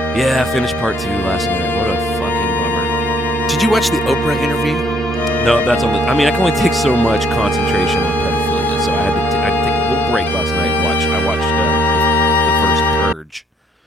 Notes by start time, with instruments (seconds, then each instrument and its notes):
Already playing: cello D#2, viola A#3, violin G4 D#5
0.93 cello D2, viola A#3, violin F4 F5
2.26 violin A#5
5.17 violin D#5
5.72 cello D2, viola A#3, violin G#4 F5
7.45 violin G5
8.03 violin G#5
9.17 violin F5
10.26 cello D#2, viola A#3, violin G4 G5
11.39 violin A#5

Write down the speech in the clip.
yeah, I finished part two last night. What a fucking bummer. Did you watch the Oprah interview? No, that's on the. I mean, I can only take so much concentration on pedophilia, so I had to. T- I had to take a little break last night and watch. I watched uh, the the first Purge.